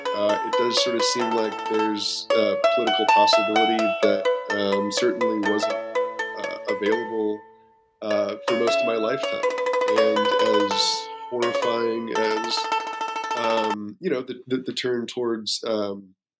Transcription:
Already playing: C#3
0.05 B4
0.29 A4
0.53 B4
0.77 C#5
0.99 B4
1.19 A2 A4
1.31 A4
1.38 A4
1.44 A4
1.52 A4
1.59 A4
1.66 A4
1.74 A4
1.79 A4
2.30 C#5
2.64 E5
2.87 F#5
3.08 A5
3.33 E5
3.56 F#5
3.79 E5
4.03 C#5
4.25 B4
4.50 A4
4.72 B4
4.97 C#5
5.21 B4
5.43 A2 A4
5.63 E5
5.70 C#5
5.95 B4
6.19 A4
6.44 C#5
6.68 B4
6.86 B4
6.92 A4
8.11 C#5
8.48 C#3 C#5
8.67 E5
9.23 C#5
9.43 B4
9.50 B4
9.58 B4
9.66 B4
9.73 B4
9.81 B4
9.88 B4
9.96 C#3 C#5
10.16 B4
10.25 B4
10.31 B4
10.39 B4
10.46 B4
10.54 B4
10.60 B4
10.71 A4
11.42 C#3 C#5
11.55 C#5
11.62 B4
12.15 A4
12.24 A4
12.31 A4
12.37 A4
12.44 A4
12.51 A4
12.57 A4
12.64 A4
12.72 A4
12.80 A4
12.87 A4
12.93 A4
13.01 A4
13.08 A4
13.16 A4
13.24 A4
13.31 A4
13.37 A4
13.44 A4
13.50 A4
13.57 A4
13.64 A4
13.70 A4

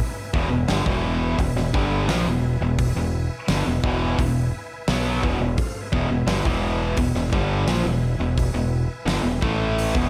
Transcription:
Already playing: B4 E5 G#5
0.34 E1 E2 B2, kick
0.50 E1 E2 B2
0.68 G1 G2 D3, snare, open hi-hat
0.85 E1 E2 B2 E3, kick
1.38 E1 E2 B2, kick, open hi-hat
1.56 E1 E2 B2, snare
1.74 G1 G2 D3 G3, kick
2.08 A#1 A#2 F3, snare, open hi-hat
2.25 E1 E2 B2
2.61 E1 E2 B2
2.78 B4 E5 G#5, kick, open hi-hat
2.96 E1 E2 B2
3.48 G1 G2 D3, snare, open hi-hat
3.67 E1 E2 B2
3.84 E1 E2 B2 E3, kick
4.18 E1 E2 B2, kick, open hi-hat
4.88 B1 B2 F#3 B3, snare, open hi-hat
5.22 E1 E2 B2, kick
5.41 E1 E2 B2
5.56 A4 C5 F5, kick, open hi-hat
5.81 B4 E5 G#5
5.92 E1 E2 B2, kick
6.10 E1 E2 B2
6.26 G1 G2 D3, snare, open hi-hat
6.45 E1 E2 B2 E3, kick
6.97 E1 E2 B2, kick, open hi-hat
7.15 E1 E2 B2, snare
7.32 G1 G2 D3 G3, kick
7.67 A#1 A#2 F3, snare, open hi-hat
7.84 E1 E2 B2
8.20 E1 E2 B2
8.34 B4 E5 G#5, kick
8.38 open hi-hat
8.54 E1 E2 B2
9.06 G1 G2 D3, snare, open hi-hat
9.23 E1 E2 B2
9.41 A1 A2 E3 A3, kick
9.79 open hi-hat
9.94 E1 E2 B2, kick

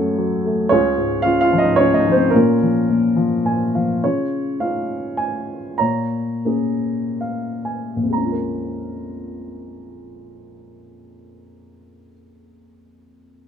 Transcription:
Already playing: F#2 C#3 F#3 A3 C#4 G#4 A4 C#5
0.18 F#3
0.45 A3
0.69 C#2 C#4 F4 G#4 C#5
0.98 G#2
1.22 C#3 F4 F5
1.41 F4 F5
1.52 F3
1.58 D#5
1.63 D#4
1.76 C#3 C#5
1.81 C#4
1.94 D#5
1.99 D#4
2.07 F3
2.12 C5
2.17 C4
2.30 A#2 A#4
2.35 A#3 C#4 F4
2.62 F3
2.89 A#2
3.16 F3
3.45 A#2 G#5
3.75 F3 F5
4.04 C#3 F4 C#5
4.60 C#4 D#4 F4 F5
5.17 G#5
5.78 A#2 C#5 A#5
6.45 A#3 C#4 G#4
7.21 F5
7.65 G#5
7.96 A#1
8.03 F2
8.10 G#3 A#5
8.18 C#4
8.25 F4
8.32 A#4

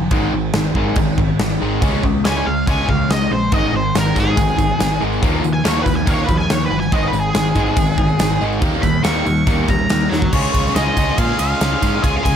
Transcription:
Already playing: F3
0.11 G#1 G#2 D#3 G#3, kick, crash
0.33 G#1 G#2 D#3
0.53 G#1 G#2 D#3, snare, crash
0.75 G#1 G#2 D#3 G#3, kick
0.96 G#1 G#2 D#3, kick, crash
1.18 G#2 D#3, kick
1.39 G#1 G#2 D#3, snare, crash
1.61 G#1 G#2 D#3 G#3
1.82 C#2 C#3 G#3 C#4, kick, crash
2.03 C#2 C#3 G#3, kick
2.25 C#2 C#3 G#3 C#4 G#5, snare, crash
2.47 C#2 C#3 G#3 F5
2.67 C#2 C#3 G#3 C#4 G#5, kick, crash
2.88 C#2 C#3 G#3 F5, kick
3.09 C#2 C#3 G#3 D#5, snare, crash
3.31 A#1 C#3 G#3 C5
3.52 G#1 G#2 D#3 G#3 D#5, kick, crash
3.73 G#1 G#2 D#3 C5
3.95 G#1 G#2 D#3 A#4, snare, tambourine, crash
4.15 G#1 G#2 D#3 G#3, kick, tambourine
4.20 G#4
4.37 G#1 G#2 D#3, kick, tambourine, crash
4.48 tambourine
4.57 G#2 D#3, kick, tambourine
4.69 tambourine
4.79 G#1 G#2 D#3, snare, tambourine, crash
5.00 G#1 G#2 D#3 G#3, tambourine
5.13 tambourine
5.22 D#2 D#3 F3 A#3, kick, crash
5.42 D#2 D#3 F3, tambourine
5.53 G#5
5.64 D#2 D#3 F3 A#3 C#5, snare, tambourine, crash
5.82 D#3 F3 B4
5.86 D#2, kick, tambourine
5.96 G#5
6.06 D#2 D#3 F3 A#3 C#5, kick, tambourine, crash
6.18 tambourine
6.24 D#3 B4
6.28 D#2 F3, kick, tambourine
6.37 G#5, tambourine
6.50 D#2 D#3 F3 C#5, snare, tambourine, crash
6.65 B4
6.71 G1 D#3 F3, tambourine
6.80 G#5, tambourine
6.92 G#1 G#2 D#3 G#3 D#5, kick, crash
7.07 B4
7.13 G#1 G#2 D#3, tambourine
7.20 G#4
7.34 G#1 G#2 D#3, snare, tambourine, crash
7.55 G#1 G#2 D#3 G#3, kick, tambourine
7.67 tambourine
7.76 G#1 G#2 D#3, kick, tambourine, crash
7.87 tambourine
7.98 G#2 D#3, kick
8.09 tambourine
8.19 G#1 G#2 D#3, snare, tambourine, crash
8.41 G#1 G#2 D#3 G#3, tambourine
8.53 tambourine
8.61 D#2 D#3 G3 A#3, kick, tambourine, crash
8.73 tambourine
8.82 D#2 D#3 G3 B5, kick, tambourine
8.94 tambourine
9.04 D#2 D#3 G3 A#3 C#6, snare, tambourine, crash
9.15 tambourine
9.26 D#2 D#3 G3, tambourine
9.37 tambourine
9.47 D#2 D#3 G3 A#3, kick, tambourine, crash
9.58 tambourine
9.68 D#2 D#3 G3 A#5, kick, tambourine
9.79 tambourine
9.89 D#2 D#3 G3, snare, tambourine, crash
10.01 tambourine
10.10 D#2 D#3 G3 C#5, snare, tambourine
10.22 kick, tambourine
10.33 C#2 C#3 G#3 C#4 F4 G#4, kick, crash, tambourine
10.54 C#2, kick, ride
10.66 snare
10.75 C#2 C#3 G#3 C#4 F4 G#4 D#5, snare, ride, tambourine
10.97 C#2 C#3 G#3 C#4 F4 G#4, kick, ride, tambourine
11.18 A#2 C#3 G#3 C#4 F4 G#4 F5, kick, ride
11.39 C#2 F5, ride, tambourine
11.61 C#2 C#3 G#3 C#4 F4 G#4, snare, ride, tambourine
11.82 G#2 C#3 G#3 C#4 F4 G#4, kick, ride, tambourine
12.03 C#2 C#3 G#3 C#4 F4 G#4 G#5, kick, ride, tambourine
12.17 F5
12.24 C#2 G#5, kick, ride

